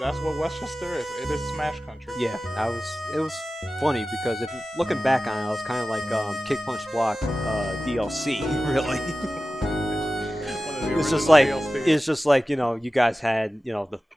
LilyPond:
<<
  \new Staff \with { instrumentName = "Harmonica" } { \time 6/8 \key b \mixolydian \tempo 4. = 50 b'2~ b'8 b'8 | dis''4 e''8 fis''8 fis''8 e''8 | dis''2~ dis''8 bis'8 | dis''4 e''8 fis''8 dis''8 dis''8 |
fis''4 gis''8 bis''8 gis''8 bis'8 | }
  \new Staff \with { instrumentName = "Upright piano" } { \time 6/8 \key b \mixolydian r2. | r2. | r2. | <dis fis cis' b'>4. <fis cis' dis' a'>4. |
<fis bis dis' gis'>4. <fis bis dis' gis'>4. | }
  \new Staff \with { instrumentName = "Upright piano" } { \clef bass \time 6/8 \key b \mixolydian r2. | r2. | r2. | <b,, b,>2. |
<gis,, gis,>2. | }
  \new Staff \with { instrumentName = "Felt piano" } { \time 6/8 \key b \mixolydian r2. | r2. | r2. | dis16 b16 fis'16 b16 cis'16 fis'16 dis16 b16 fis'16 b16 cis'16 fis'16 |
dis16 gis16 fis'16 gis16 bis16 fis'16 dis16 gis16 fis'16 gis16 bis16 fis'16 | }
  \new Staff \with { instrumentName = "Fretless electric bass" } { \clef bass \time 6/8 \key b \mixolydian cis,4. cis,4. | fis,4. fis,4. | gis,4. gis,4. | b,,4. b,,4. |
gis,,4. gis,,4. | }
  \new DrumStaff \with { instrumentName = "Drums" } \drummode { \time 6/8 r4. r4. | r4. r4. | r4. r4. | <hh bd>8 hh8 hh8 <hh ss>8 hh8 hh8 |
<hh bd>8 hh8 hh8 <hh ss>8 hh8 hh8 | }
>>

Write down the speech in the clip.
That's what Westchester is. It is Smash Country. Yeah, I was. It was funny because if looking back on it, I was kind of like um, Kick Punch Block uh, DLC. Really, One of the it's just like DLCs. it's just like you know you guys had you know the